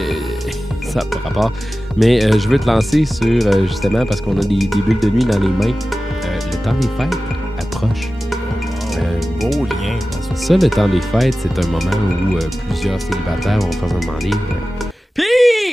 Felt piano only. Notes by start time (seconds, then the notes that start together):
Already playing: D#3 G#3 A#3 G#4
0.11 A#3
0.22 G#4
0.52 G3
0.71 D3
0.82 A#3
1.01 G4
1.31 G3
1.42 D3
1.61 A#3
1.72 G4
2.02 G3
2.21 D3
2.32 A#3
2.51 G4
2.81 G3
2.92 D#3
3.11 A#3
3.22 G#4
3.52 G#3
3.71 D#3
3.82 A#3
4.01 G#4
4.31 G#3
4.42 D#3
4.61 A#3
4.72 G#4
5.02 G#3
5.21 D#3
5.51 G#3
5.62 D#3
5.81 A#3
5.92 G#4
6.22 G#3
6.41 D#3
6.52 A#3
6.71 G#4
7.01 G#3
7.12 D#3
7.31 A#3
7.42 G#4
7.72 G#3
7.91 D#3
8.02 A#3
8.21 G#4
8.51 G#3
8.62 D#3
8.81 A#3
8.92 G#4
9.22 G#3
9.41 D#3
9.52 A#3
9.71 G#4
10.01 G#3
10.12 D3
10.31 A#3
10.42 G4
10.72 G3
10.91 D3
11.02 A#3
11.21 G4
11.51 G3
11.62 D3
11.81 A#3
11.92 G4
12.22 G3
12.41 D3
12.52 A#3
12.71 G#4
13.01 G#3
13.12 D#3
13.31 A#3
13.42 G#4
13.72 G#3
13.91 D#3
14.02 G#3
14.21 G#3
14.32 D#4
14.51 B3
14.62 G#3
14.81 D#4